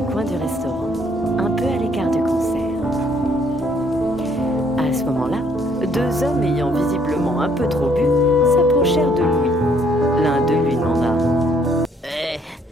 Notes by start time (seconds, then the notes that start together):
Already playing: A1 C4
0.00 E2
0.20 D4
0.40 C4 E4
0.82 A3
1.00 F4
1.23 A1
1.63 E2
2.00 C4 E4
2.43 A3
2.80 C2 D4
3.23 C3
3.60 C4 E4
4.01 A3
4.20 D4
4.37 C2 C4
4.76 C3
4.97 A3
5.16 C4 E4
5.55 A3
5.94 D2 F4
6.34 D3
6.73 B3 D4
7.16 F3
7.60 D2 B4
8.01 D3
8.41 B3 D4
8.81 F3 A4
9.21 E2
9.61 B2 G#4
10.01 B3 D4
10.42 E3
10.78 F4
10.82 E2 E4
11.24 B2
11.64 B3 D4 E4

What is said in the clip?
coin du restaurant, un peu à l'écart du concert. À ce moment-là, deux hommes ayant visiblement un peu trop bu s'approchèrent de Louis. L'un d'eux lui demanda Eh,